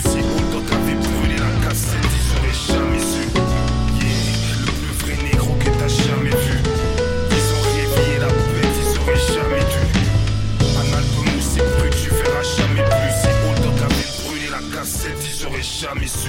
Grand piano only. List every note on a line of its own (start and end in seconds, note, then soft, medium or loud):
0.05 0.56 F#3 medium
0.05 0.56 A3 medium
0.05 0.57 C#4 medium
0.05 0.57 E4 medium
0.71 1.67 F#3 medium
0.71 1.68 A3 medium
0.71 1.68 C#4 medium
0.71 1.68 E4 medium
2.69 3.20 F#3 medium
2.69 3.20 A3 medium
2.69 3.20 C#4 medium
2.69 3.21 E4 medium
3.35 4.31 F#3 medium
3.35 4.31 A3 medium
3.35 4.32 C#4 medium
3.35 4.32 F#4 medium
5.32 6.30 C#3 medium
5.32 7.93 A3 medium
5.32 6.31 B3 medium
5.66 6.00 G#4 medium
5.99 6.33 A4 medium
6.32 6.61 C#3 soft
6.32 6.62 G#3 soft
6.32 6.62 B3 medium
6.32 6.39 B4 medium
6.65 6.99 A4 medium
6.98 7.32 B4 medium
7.31 7.65 A4 medium
7.64 7.90 G#4 medium
7.91 7.97 C#5 medium
7.96 8.92 C#3 medium
7.96 8.92 B3 medium
7.96 8.62 G#4 medium
7.96 8.23 B4 medium
8.24 8.30 B4 medium
8.30 8.61 A4 medium
8.63 8.84 G#4 medium
8.85 8.90 G#4 medium
9.08 9.28 B4 loud
9.29 9.50 A4 medium
9.51 9.82 C#5 medium
10.60 13.20 C#3 medium
10.60 13.20 G#3 medium
10.60 13.20 B3 medium
11.59 12.14 B4 loud
12.12 12.26 A4 medium
12.25 12.74 B4 loud
12.78 12.92 C#5 medium
12.91 13.22 E5 loud
13.24 13.55 C#5 medium
13.56 14.02 C#3 medium
13.56 14.02 G#3 medium
13.56 14.02 B3 medium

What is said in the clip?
Si Old Dog avait brûlé la cassette, ils auraient jamais su. Yeah, le plus vrai négro que t'as jamais vu. Ils ont réveillé la bête, ils auraient jamais dû. Un album aussi brut, tu verras jamais plus. Si Old Dog avait brûlé la cassette, ils auraient jamais su.